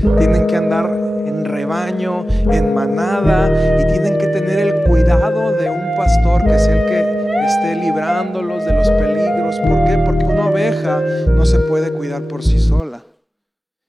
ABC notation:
X:1
M:4/4
L:1/16
Q:"Swing 16ths" 1/4=75
K:Eb
V:1 name="Soft synth lead"
z16 | e4 d4 c4 f4 | e4 g4 f2 e4 f2- | f3 e d2 c2 B6 z2 |]
V:2 name="Tine electric piano"
[A,AB_cde]12 [A,ABcf]4 | [E,EFGB_d]16 | [A,AB_ce]12 [A,ABce]4 | [E,EFGd]16 |]
V:3 name="Sub bass" clef=bass
A,,,2 z8 z F,,,2 z3 | E,,,4 z4 B,,,2 z4 =A,,,2 | A,,,2 z8 z F,,,2 z3 | E,,,4 z4 B,,,2 z4 =A,,,2 |]